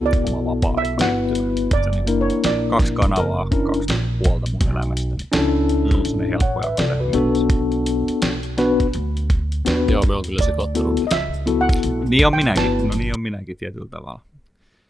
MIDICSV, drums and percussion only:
0, 0, Header, 1, 2, 480
1, 0, Start_track
1, 0, Tempo, 722892
1, 1139, Time_signature, 4, 2, 24, 8
1, 8734, End_track
2, 0, Start_track
2, 0, Title_t, "Drums"
2, 86, Note_on_c, 9, 36, 82
2, 89, Note_on_c, 9, 42, 55
2, 152, Note_off_c, 9, 36, 0
2, 155, Note_off_c, 9, 42, 0
2, 177, Note_on_c, 9, 42, 68
2, 244, Note_off_c, 9, 42, 0
2, 414, Note_on_c, 9, 42, 61
2, 415, Note_on_c, 9, 36, 94
2, 480, Note_off_c, 9, 42, 0
2, 482, Note_off_c, 9, 36, 0
2, 562, Note_on_c, 9, 42, 48
2, 629, Note_off_c, 9, 42, 0
2, 658, Note_on_c, 9, 42, 76
2, 669, Note_on_c, 9, 38, 101
2, 724, Note_off_c, 9, 42, 0
2, 736, Note_off_c, 9, 38, 0
2, 897, Note_on_c, 9, 42, 69
2, 964, Note_off_c, 9, 42, 0
2, 1041, Note_on_c, 9, 42, 47
2, 1107, Note_off_c, 9, 42, 0
2, 1137, Note_on_c, 9, 42, 85
2, 1138, Note_on_c, 9, 36, 101
2, 1203, Note_off_c, 9, 42, 0
2, 1204, Note_off_c, 9, 36, 0
2, 1280, Note_on_c, 9, 42, 29
2, 1347, Note_off_c, 9, 42, 0
2, 1377, Note_on_c, 9, 42, 79
2, 1443, Note_off_c, 9, 42, 0
2, 1526, Note_on_c, 9, 42, 44
2, 1592, Note_off_c, 9, 42, 0
2, 1618, Note_on_c, 9, 42, 80
2, 1622, Note_on_c, 9, 38, 99
2, 1684, Note_off_c, 9, 42, 0
2, 1688, Note_off_c, 9, 38, 0
2, 1855, Note_on_c, 9, 36, 74
2, 1859, Note_on_c, 9, 42, 53
2, 1862, Note_on_c, 9, 38, 27
2, 1921, Note_off_c, 9, 36, 0
2, 1925, Note_off_c, 9, 42, 0
2, 1929, Note_off_c, 9, 38, 0
2, 2006, Note_on_c, 9, 36, 85
2, 2010, Note_on_c, 9, 42, 53
2, 2073, Note_off_c, 9, 36, 0
2, 2076, Note_off_c, 9, 42, 0
2, 2099, Note_on_c, 9, 42, 63
2, 2165, Note_off_c, 9, 42, 0
2, 2336, Note_on_c, 9, 36, 94
2, 2336, Note_on_c, 9, 42, 65
2, 2402, Note_off_c, 9, 36, 0
2, 2402, Note_off_c, 9, 42, 0
2, 2482, Note_on_c, 9, 42, 43
2, 2549, Note_off_c, 9, 42, 0
2, 2577, Note_on_c, 9, 42, 74
2, 2588, Note_on_c, 9, 38, 103
2, 2644, Note_off_c, 9, 42, 0
2, 2655, Note_off_c, 9, 38, 0
2, 2817, Note_on_c, 9, 42, 65
2, 2825, Note_on_c, 9, 36, 78
2, 2883, Note_off_c, 9, 42, 0
2, 2892, Note_off_c, 9, 36, 0
2, 2962, Note_on_c, 9, 42, 53
2, 3028, Note_off_c, 9, 42, 0
2, 3059, Note_on_c, 9, 36, 95
2, 3059, Note_on_c, 9, 42, 95
2, 3125, Note_off_c, 9, 42, 0
2, 3126, Note_off_c, 9, 36, 0
2, 3203, Note_on_c, 9, 42, 28
2, 3270, Note_off_c, 9, 42, 0
2, 3299, Note_on_c, 9, 42, 87
2, 3366, Note_off_c, 9, 42, 0
2, 3448, Note_on_c, 9, 42, 44
2, 3515, Note_off_c, 9, 42, 0
2, 3537, Note_on_c, 9, 42, 78
2, 3541, Note_on_c, 9, 38, 120
2, 3604, Note_off_c, 9, 42, 0
2, 3608, Note_off_c, 9, 38, 0
2, 3781, Note_on_c, 9, 42, 53
2, 3847, Note_off_c, 9, 42, 0
2, 3925, Note_on_c, 9, 36, 84
2, 3925, Note_on_c, 9, 42, 48
2, 3991, Note_off_c, 9, 36, 0
2, 3992, Note_off_c, 9, 42, 0
2, 4017, Note_on_c, 9, 42, 74
2, 4083, Note_off_c, 9, 42, 0
2, 4251, Note_on_c, 9, 42, 67
2, 4254, Note_on_c, 9, 36, 82
2, 4318, Note_off_c, 9, 42, 0
2, 4321, Note_off_c, 9, 36, 0
2, 4400, Note_on_c, 9, 42, 45
2, 4467, Note_off_c, 9, 42, 0
2, 4498, Note_on_c, 9, 42, 77
2, 4509, Note_on_c, 9, 38, 92
2, 4564, Note_off_c, 9, 42, 0
2, 4575, Note_off_c, 9, 38, 0
2, 4736, Note_on_c, 9, 42, 64
2, 4802, Note_off_c, 9, 42, 0
2, 4880, Note_on_c, 9, 42, 47
2, 4946, Note_off_c, 9, 42, 0
2, 4978, Note_on_c, 9, 36, 102
2, 4978, Note_on_c, 9, 42, 87
2, 5044, Note_off_c, 9, 36, 0
2, 5044, Note_off_c, 9, 42, 0
2, 5124, Note_on_c, 9, 42, 26
2, 5190, Note_off_c, 9, 42, 0
2, 5221, Note_on_c, 9, 42, 79
2, 5288, Note_off_c, 9, 42, 0
2, 5367, Note_on_c, 9, 42, 46
2, 5433, Note_off_c, 9, 42, 0
2, 5456, Note_on_c, 9, 42, 80
2, 5460, Note_on_c, 9, 38, 113
2, 5523, Note_off_c, 9, 42, 0
2, 5527, Note_off_c, 9, 38, 0
2, 5598, Note_on_c, 9, 42, 33
2, 5665, Note_off_c, 9, 42, 0
2, 5696, Note_on_c, 9, 42, 50
2, 5699, Note_on_c, 9, 38, 29
2, 5762, Note_off_c, 9, 42, 0
2, 5766, Note_off_c, 9, 38, 0
2, 5843, Note_on_c, 9, 36, 86
2, 5844, Note_on_c, 9, 42, 55
2, 5910, Note_off_c, 9, 36, 0
2, 5911, Note_off_c, 9, 42, 0
2, 5933, Note_on_c, 9, 42, 63
2, 5999, Note_off_c, 9, 42, 0
2, 6087, Note_on_c, 9, 42, 31
2, 6154, Note_off_c, 9, 42, 0
2, 6174, Note_on_c, 9, 36, 84
2, 6175, Note_on_c, 9, 42, 61
2, 6241, Note_off_c, 9, 36, 0
2, 6241, Note_off_c, 9, 42, 0
2, 6321, Note_on_c, 9, 42, 44
2, 6388, Note_off_c, 9, 42, 0
2, 6414, Note_on_c, 9, 42, 78
2, 6426, Note_on_c, 9, 38, 90
2, 6481, Note_off_c, 9, 42, 0
2, 6492, Note_off_c, 9, 38, 0
2, 6562, Note_on_c, 9, 42, 33
2, 6564, Note_on_c, 9, 36, 75
2, 6628, Note_off_c, 9, 42, 0
2, 6631, Note_off_c, 9, 36, 0
2, 6654, Note_on_c, 9, 42, 70
2, 6663, Note_on_c, 9, 36, 80
2, 6720, Note_off_c, 9, 42, 0
2, 6730, Note_off_c, 9, 36, 0
2, 6799, Note_on_c, 9, 42, 56
2, 6865, Note_off_c, 9, 42, 0
2, 6895, Note_on_c, 9, 42, 93
2, 6897, Note_on_c, 9, 36, 103
2, 6900, Note_on_c, 9, 82, 53
2, 6961, Note_off_c, 9, 42, 0
2, 6964, Note_off_c, 9, 36, 0
2, 6967, Note_off_c, 9, 82, 0
2, 7040, Note_on_c, 9, 42, 27
2, 7048, Note_on_c, 9, 82, 37
2, 7106, Note_off_c, 9, 42, 0
2, 7114, Note_off_c, 9, 82, 0
2, 7139, Note_on_c, 9, 42, 78
2, 7142, Note_on_c, 9, 82, 49
2, 7206, Note_off_c, 9, 42, 0
2, 7209, Note_off_c, 9, 82, 0
2, 7284, Note_on_c, 9, 42, 48
2, 7285, Note_on_c, 9, 82, 46
2, 7350, Note_off_c, 9, 42, 0
2, 7352, Note_off_c, 9, 82, 0
2, 7375, Note_on_c, 9, 42, 79
2, 7379, Note_on_c, 9, 38, 97
2, 7381, Note_on_c, 9, 64, 47
2, 7381, Note_on_c, 9, 82, 45
2, 7441, Note_off_c, 9, 42, 0
2, 7445, Note_off_c, 9, 38, 0
2, 7448, Note_off_c, 9, 64, 0
2, 7448, Note_off_c, 9, 82, 0
2, 7527, Note_on_c, 9, 82, 48
2, 7594, Note_off_c, 9, 82, 0
2, 7617, Note_on_c, 9, 42, 51
2, 7619, Note_on_c, 9, 64, 55
2, 7619, Note_on_c, 9, 82, 41
2, 7683, Note_off_c, 9, 42, 0
2, 7685, Note_off_c, 9, 64, 0
2, 7685, Note_off_c, 9, 82, 0
2, 7764, Note_on_c, 9, 36, 84
2, 7764, Note_on_c, 9, 42, 50
2, 7772, Note_on_c, 9, 82, 40
2, 7830, Note_off_c, 9, 36, 0
2, 7831, Note_off_c, 9, 42, 0
2, 7838, Note_off_c, 9, 82, 0
2, 7855, Note_on_c, 9, 42, 70
2, 7865, Note_on_c, 9, 63, 42
2, 7865, Note_on_c, 9, 82, 58
2, 7922, Note_off_c, 9, 42, 0
2, 7932, Note_off_c, 9, 63, 0
2, 7932, Note_off_c, 9, 82, 0
2, 8009, Note_on_c, 9, 63, 57
2, 8009, Note_on_c, 9, 82, 40
2, 8075, Note_off_c, 9, 63, 0
2, 8075, Note_off_c, 9, 82, 0
2, 8094, Note_on_c, 9, 42, 64
2, 8095, Note_on_c, 9, 36, 89
2, 8102, Note_on_c, 9, 82, 49
2, 8160, Note_off_c, 9, 42, 0
2, 8162, Note_off_c, 9, 36, 0
2, 8168, Note_off_c, 9, 82, 0
2, 8243, Note_on_c, 9, 42, 45
2, 8254, Note_on_c, 9, 63, 59
2, 8254, Note_on_c, 9, 82, 42
2, 8309, Note_off_c, 9, 42, 0
2, 8320, Note_off_c, 9, 63, 0
2, 8320, Note_off_c, 9, 82, 0
2, 8338, Note_on_c, 9, 42, 76
2, 8349, Note_on_c, 9, 38, 92
2, 8350, Note_on_c, 9, 82, 62
2, 8404, Note_off_c, 9, 42, 0
2, 8415, Note_off_c, 9, 38, 0
2, 8417, Note_off_c, 9, 82, 0
2, 8492, Note_on_c, 9, 63, 71
2, 8492, Note_on_c, 9, 82, 51
2, 8558, Note_off_c, 9, 63, 0
2, 8558, Note_off_c, 9, 82, 0
2, 8579, Note_on_c, 9, 42, 66
2, 8586, Note_on_c, 9, 64, 69
2, 8586, Note_on_c, 9, 82, 54
2, 8646, Note_off_c, 9, 42, 0
2, 8653, Note_off_c, 9, 64, 0
2, 8653, Note_off_c, 9, 82, 0
2, 8734, End_track
0, 0, End_of_file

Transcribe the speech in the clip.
oma vapaa-aika liittyvä. Se on niinku kaksi kanavaa, kaksi puolta mun elämästäni. Se on Mm. ollut sellainen helppo jako tähän mennessä. Joo, me on kyllä sekoittanut niitä. Niin on minäkin. No niin on minäkin tietyllä tavalla.